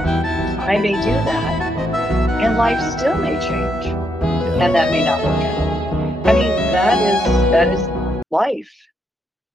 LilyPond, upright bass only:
\new Staff \with { instrumentName = "Upright bass" } { \clef bass \time 3/4 \key e \minor \tempo 4 = 174 e,16. r8 r32 b,,16. r8 r32 e,16. r16 fis,,32 g,,32 gis,,32 | a,,16. r8 r32 e,,16. r8 r32 a,,16. r8 r32 | b,,16. r8 r32 b,,16. r8 r32 fis,,16. r8 r32 | e,16. r8 r32 b,,16. r8 r32 e,16. r8 r32 |
\key e \major e,16. r8 r32 b,,16. r8 r32 e,16. r8 r32 | dis,16. r8 r32 dis,16. r8 r32 dis,16. r8 r32 | cis,16. r8 r32 cis,16. r8 r32 cis,16. r8 r32 | b,,16. r8 r32 fis,,16. r8 r32 b,,16. r8 r32 | }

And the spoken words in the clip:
i may do that and life still may change Yeah. and that may not work out i mean that is that is life